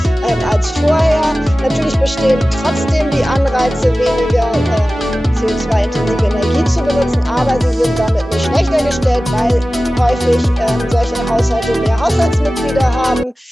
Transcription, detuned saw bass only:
\new Staff \with { instrumentName = "Detuned saw bass" } { \clef bass \time 4/4 \key a \mixolydian \tempo 4 = 127 r8 e,,8 r8 e,8 r8 e,,8 r8 e,,8 | r8 e,,8 r8 e,8 r8 e,,8 r8 e,,8 | r8 e,,8 r8 e,8 r8 e,,8 r8 e,,8 | r8 e,,8 r8 e,8 r8 e,,8 r8 e,,8 |
r8 e,,8 r8 e,8 r8 e,,8 r8 e,,8 | r8 e,,8 r8 e,8 r8 e,,8 r8 e,,8 | r8 e,,8 r8 e,8 r8 e,,8 r8 e,,8 | }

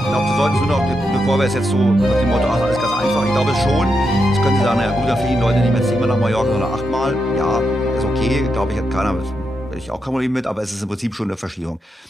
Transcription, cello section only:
\new Staff \with { instrumentName = "Cello section" } { \clef bass \time 4/4 \key c \minor \tempo 4 = 106 aes,4 f,4 g,4 g4 | c4 bes,4 aes,4 c4 | g,4 aes,4 b,4 aes,4 | c1~ |
c1 | }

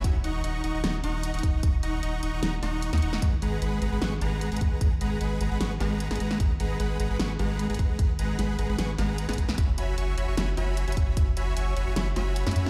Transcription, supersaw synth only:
\new Staff \with { instrumentName = "Supersaw synth" } { \time 4/4 \key gis \minor \tempo 4 = 151 <dis' dis'' fis'' ais''>16 r16 <dis' dis'' fis'' ais'' cis'''>8 <dis' dis'' fis'' ais'' cis'''>8 <dis' dis'' fis'' ais'' cis'''>16 <dis' dis'' fis'' ais'' cis'''>16 <dis' dis'' fis'' ais'' cis'''>16 r16 <dis' dis'' fis'' ais'' cis'''>8. <dis' dis'' fis'' ais'' cis'''>16 <dis' dis'' fis'' ais'' cis'''>8 | <dis' dis'' fis'' ais'' cis'''>16 r16 <dis' dis'' fis'' ais'' cis'''>8 <dis' dis'' fis'' ais'' cis'''>8 <dis' dis'' fis'' ais'' cis'''>16 <dis' dis'' fis'' ais'' cis'''>16 <dis' dis'' fis'' ais'' cis'''>16 r16 <dis' dis'' fis'' ais'' cis'''>8. <dis' dis'' fis'' ais'' cis'''>16 <dis' dis'' fis'' ais'' cis'''>8 | <gis gis' b'>16 r16 <gis gis' b' fis'' ais''>8 <gis gis' b' fis'' b''>8 <gis gis' b' fis'' ais''>16 <gis gis' b' fis'' b''>16 <gis gis' b' fis'' cis'''>16 r16 <gis gis' b' fis'' ais''>8. <gis gis' b' fis'' ais''>16 <gis gis' b' fis'' ais''>8 | <gis gis' b' fis'' ais''>16 r16 <gis gis' b' fis'' ais''>8 <gis gis' b' fis'' b''>8 <gis gis' b' fis'' ais''>16 <gis gis' b' fis'' b''>16 <gis gis' b' fis'' cis'''>16 r16 <gis gis' b' fis'' ais''>8. <gis gis' b' fis'' ais''>16 <gis gis' b' fis'' ais''>8 |
<gis gis' ais''>16 r16 <gis gis' b' fis'' ais''>8 <gis gis' b' fis'' b''>8 <gis gis' b' fis'' ais''>16 <gis gis' b' fis'' b''>16 <gis gis' b' fis'' cis'''>16 r16 <gis gis' b' fis'' ais''>8. <gis gis' b' fis'' ais''>16 <gis gis' b' fis'' ais''>8 | <gis gis' b' fis'' ais''>16 r16 <gis gis' b' fis'' ais''>8 <gis gis' b' fis'' b''>8 <gis gis' b' fis'' ais''>16 <gis gis' b' fis'' b''>16 <gis gis' b' fis'' cis'''>16 r16 <gis gis' b' fis'' ais''>8. <gis gis' b' fis'' ais''>16 <gis gis' b' fis'' ais''>8 | <fis' cis'' e'' gis'' b''>16 r16 <fis' cis'' e'' gis'' b''>8 <fis' cis'' e'' gis'' cis'''>8 <fis' cis'' e'' gis'' b''>16 <fis' cis'' e'' gis'' cis'''>16 <fis' cis'' e'' gis'' b''>16 r16 <fis' cis'' e'' gis'' b''>8. <fis' cis'' e'' gis'' b''>16 <fis' e'' gis''>8 | <fis' cis'' e'' gis'' b''>16 r16 <fis' cis'' e'' gis'' b''>8 <fis' cis'' e'' gis'' cis'''>8 <fis' cis'' e'' gis'' b''>16 <fis' cis'' e'' gis'' cis'''>16 <fis' cis'' e'' gis'' b''>16 r16 <fis' cis'' e'' gis'' b''>8. <fis' cis'' e'' gis'' b''>16 <fis' cis'' e'' gis'' b''>8 | }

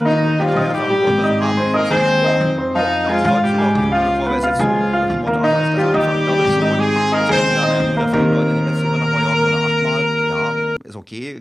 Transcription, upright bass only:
\new Staff \with { instrumentName = "Upright bass" } { \clef bass \time 4/4 \key ees \major \tempo 4 = 178 ees,4. bes,,4. aes,,4~ | aes,,4. ees,4. f,4~ | f,4. aes,4. des,4~ | des,4. des,4. ees,4~ |
ees,4. ees,4. aes,,4~ | aes,,4. ees,4. ees,4 | ees,1~ | ees,1 | }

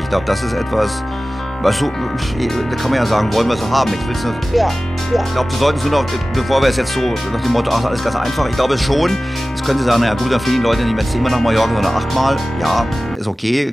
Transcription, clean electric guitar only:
\new Staff \with { instrumentName = "Clean electric guitar" } { \time 4/4 \key c \dorian \tempo 4 = 109 <c g c' ees' g'>8 g'8 ees'8 c'8 g8 c'8 g'8 ees'8 | ees,8 ees'8 bes8 g8 ees8 g8 ees'8 bes8 | f,8 f'8 c'8 a8 f8 a8 f'8 c'8 | c8 g'8 ees'8 c'8 g8 c'8 g'8 ees'8 |
c8 g'8 ees'8 c'8 g8 c'8 g'8 ees'8 | ees,8 ees'8 bes8 g8 ees8 g8 ees'8 bes8 | }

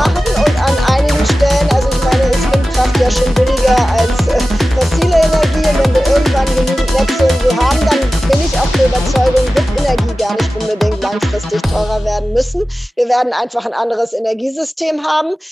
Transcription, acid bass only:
\new Staff \with { instrumentName = "Acid bass" } { \clef bass \time 4/4 \key e \major \tempo 4 = 145 f16 e'16 r16 gis16 e'16 r16 e16 r16 f16 e'16 dis16 gis16 e'16 r16 e16 e16 | r8 e16 e16 r16 f16 f16 e'16 r16 e'16 r8 e'16 gis16 e16 e16 | f16 e'16 r16 gis16 e'16 r16 e16 r16 f16 e'16 b16 gis16 e'16 r16 e16 e16 | r8 e16 e16 r16 f16 f16 e'16 r16 e'16 r8 e'16 gis16 e16 e16 |
f16 e'16 r16 gis16 e'16 r16 e16 r16 f16 e'16 b16 gis16 e'16 r16 e16 e16 | r8 e16 e16 r16 f16 f16 e'16 r16 e'16 r8 e'16 gis16 e16 e16 | f16 e'16 r16 gis16 e'16 r16 e16 r16 f16 e'16 b16 gis16 e'16 r16 e16 e16 | e8 r2. r8 |
r1 | }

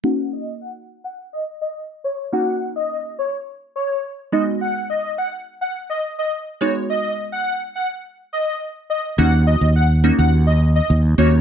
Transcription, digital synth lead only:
\new Staff \with { instrumentName = "Digital synth lead" } { \time 4/4 \key ees \minor \tempo 4 = 105 ges''8 ees''8 ges''16 r8 ges''16 r16 ees''16 r16 ees''16 r8 des''16 r16 | ges''8 r16 ees''8 r16 des''16 r8. des''8 r8 dis''16 r16 | fis''8 dis''8 fis''16 r8 fis''16 r16 dis''16 r16 dis''16 r8 des''16 r16 | dis''8 r16 fis''8 r16 fis''16 r8. dis''8 r8 dis''16 r16 |
ges''8 ees''8 ges''16 r8 ges''16 r16 ees''16 r16 ees''16 r8 des''16 r16 | }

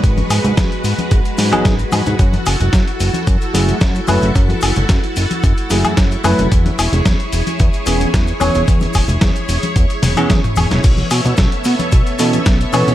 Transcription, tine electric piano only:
\new Staff \with { instrumentName = "Tine electric piano" } { \time 4/4 \key fis \minor \tempo 4 = 111 r2 r8. <fis b dis' gis'>8 r8. | r2 r8 <fis a e' gis'>8 r8 <fis a e' b'>8 | r2 r8 <fis a e' gis'>8 r8 <fis a e' b'>8 | r2 r8 <e b cis' gis'>8 r8 <e b cis' cis''>8 |
r2 r8. <e b cis' gis'>8 r8. | r2 r8 <e b cis' a'>8 r8 <e b cis' cis''>8 | }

